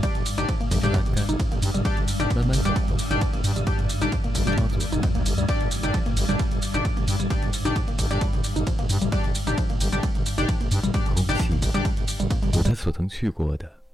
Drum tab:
RD |x---x---x---x---|x---x---x---x---|x---x---x---x---|x---x---x---x---|
HH |xxoxxxoxxxoxxxox|xxoxxxoxxxoxxxox|xxoxxxoxxxoxxxox|xxoxxxoxxxoxxxox|
SH |x-xxx-xxx-xxx-xx|x-xxx-xxx-xxx-xx|x-xxx-xxx-xxx-xx|x-xxx-xxx-xxx-xx|
T2 |-o-o-o-o-o-o-o-o|-o-o-o-o-o-o-o-o|-o-o-o-o-o-o-o-o|-o-o-o-o-o-o-o-o|
BD |o---o-o-o---o---|o---o---o---o---|o---o-o-o---o---|o---o---o---o---|

RD |x---x---x---x---|x---x---x---x---|x---x---x---x---|
HH |xxoxxxoxxxoxxxox|xxoxxxoxxxoxxxox|xxoxxxoxxxoxxxox|
SH |x-xxx-xxx-xxx-xx|x-xxx-xxx-xxx-xx|x-xxx-xxx-xxx-xx|
T2 |-o-o-o-o-o-o-o-o|-o-o-o-o-o-o-o-o|-o-o-o-o-o-o-o-o|
BD |o---o-o-o---o---|o---o---o---o---|o---o-o-o---o---|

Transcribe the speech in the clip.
沿着栏杆慢慢走过来，不朝左看，也不朝右看。空气有他所曾去过的